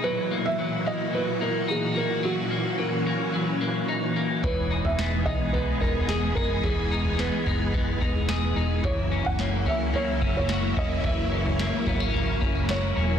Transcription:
Already playing: B2 E3 B3 D#4
0.03 A#2 F#3 F#4 B4
0.31 A#3
0.46 E5
0.59 F#3
0.86 A#3 D#5
1.13 F#3 B4
1.41 A#3 A#4
1.68 D#4 G#4
1.96 A#3 A#4
2.23 F#3 C#4 F#4
2.51 A#3
2.78 F#3 A#4
3.06 A#3
3.34 F#3
3.61 A#3
3.89 D#4
4.16 A#3
4.43 E1 E3 G#3 B3 G#4 B4 C#5, kick, floor tom
4.71 D#4
4.84 E1 E5, floor tom
4.99 B3, snare
5.26 B1 D#4 D#5, floor tom
5.53 B3 B4, floor tom
5.81 E1 D#4 A#4, kick
5.95 floor tom
6.08 G#4, snare
6.35 F#1 D#4 A#4, kick
6.63 E1 E3 G#4, kick, floor tom
6.91 D#4
7.05 floor tom
7.18 B3 B4, snare
7.46 F#1 D#4, floor tom
7.74 B3, kick, floor tom
8.01 E1 D#4, kick
8.15 floor tom
8.29 G#4, snare
8.56 E1 D#4
8.84 F#1 C#3 E3 F#3 A#3 E4 C#5, kick, floor tom
9.12 C#4
9.25 F#1 F#5, floor tom
9.39 A#3 C#5, snare
9.66 C#2 C#4 E5, floor tom
9.94 A#3 C#5, floor tom
10.22 F#1 C#4, kick
10.35 C#5, floor tom
10.49 F#4, snare
10.77 E1 C#4 D#5, kick
11.04 F#1 E3 E5, kick, floor tom
11.32 C#4
11.46 floor tom
11.59 A#3, snare
11.86 G#1 B3, floor tom
12.00 C#4
12.14 A#3, floor tom
12.41 F#1 C#4, kick
12.55 floor tom
12.69 F#4 C#5, snare
12.97 E1 C#4

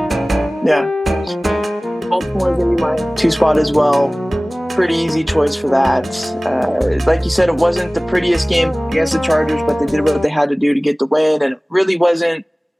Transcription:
Already playing: D#4
0.10 A#1 C#4 F4 G#4 A#4, low bongo, high conga, high timbale, claves, maracas
0.29 A#1 D4 F4 G#4 A#4, low bongo, high conga, high timbale, claves, maracas
0.50 D#4
0.68 G4
1.06 D#2 D#4 G4 A#4, low bongo, high conga, high timbale, claves, maracas
1.26 F3
1.44 D#2 G#3 D#4 G4 A#4, low bongo, high conga, high timbale, claves, maracas
1.64 high bongo, high conga, high timbale, claves, maracas
1.82 F3 A#3 F4 F5, high conga, maracas
2.02 A#3, high bongo, high conga, high timbale, maracas
2.21 C2 G#3 G#4 C5, high bongo, high conga, high timbale, claves, maracas
2.40 C4, high bongo, high conga, maracas
2.59 G#3 A#3 G#4 C5, high bongo, high conga, maracas
2.78 B1 C4, high bongo, low bongo, high conga, high timbale, low timbale, claves, maracas
2.97 D#3 A#3 D#4 D#5, high bongo, high conga, high timbale, maracas
3.16 D#3 A3 D#4 D#5, high bongo, high conga, high timbale, maracas
3.36 A3, high conga, high timbale, claves, maracas
3.54 F#3 F#4 A4, high bongo, high conga, maracas
3.74 B2 F#3, high bongo, high conga, maracas
3.93 D#3 D#4 D#5, high bongo, high conga, high timbale, claves, maracas
4.12 F#3 F#4 A4, high bongo, high conga, maracas
4.31 E2 G#3, high bongo, low bongo, high conga, high timbale, low timbale, maracas
4.50 G#3 B3 G#4 B4, high bongo, high conga, maracas
4.70 high bongo, high conga, high timbale, claves, maracas
4.88 E3 A#3 E4 E5, high conga, maracas
5.08 A#3, high bongo, high conga, high timbale, maracas
5.27 E2 G#3 G#4 B4, high bongo, high conga, high timbale, claves, maracas
5.47 high bongo, high conga, maracas
5.65 F#3 G#3 G#4 B4, high bongo, high conga, maracas
5.85 F2, high bongo, low bongo, high conga, high timbale, claves, maracas
6.04 F3 A3 F4 F5, high bongo, high conga, high timbale, maracas
6.23 F3 F4 F5, high bongo, high conga, high timbale, maracas
6.42 high conga, high timbale, claves, maracas
6.61 A3 A4 C5, high bongo, high conga, maracas
6.81 C2, high bongo, high conga, maracas
7.00 F3 F4 F5, high conga, high timbale, claves, maracas
7.19 A3 A4 C5, low bongo, high conga, maracas
7.38 A#1 F3, low bongo, high conga, high timbale, maracas
7.58 G#3 G#4 A#4, low bongo, high conga, maracas
7.76 high bongo, high conga, high timbale, claves, maracas
7.95 F3 A#3 F4 F5, high conga, maracas
8.15 A#3, high bongo, high conga, high timbale, maracas
8.34 C#2 G#3 G#4 A#4, high bongo, high conga, high timbale, claves, maracas
8.53 C4, high bongo, high conga, maracas
8.72 G#3 A#3 G#4 A#4, high bongo, high conga, maracas
8.91 D#2 C#4, high bongo, low bongo, high conga, high timbale, claves, maracas
9.11 G3 C4 G4 G5, high bongo, high conga, high timbale, maracas
9.30 G3 A#3 G4 G5, high bongo, high conga, high timbale, maracas
9.49 A#3, high conga, high timbale, claves, maracas
9.68 A#3 A#4 C#5, high bongo, high conga, maracas
9.88 D#2 G3, high bongo, high conga, maracas
10.06 G3 G4 G5, high bongo, high conga, high timbale, claves, maracas

